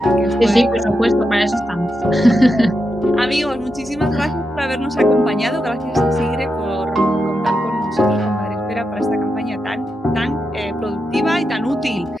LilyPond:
<<
  \new Staff \with { instrumentName = "Felt piano" } { \time 4/4 \key aes \major \tempo 4 = 60 << { aes''8 g''4 f''8 f''4 r4 | r4 ees''4 g''4 c'''8 bes''8 | aes''2. aes''8 ees''8 | } \\ { <des'' f''>8 des''4. <aes' des''>2 | r4 <aes' c''>4 <bes' ees''>2 | <c'' ees''>2. r4 | } >> }
  \new Staff \with { instrumentName = "Felt piano" } { \time 4/4 \key aes \major des,4 <aes des' f'>4 aes,,4 <aes des' f'>4 | ees,4 <aes c' ees'>4 ees,4 <g bes ees'>4 | aes,4 <aes c' ees'>4 ees,4 <aes c' ees'>4 | }
>>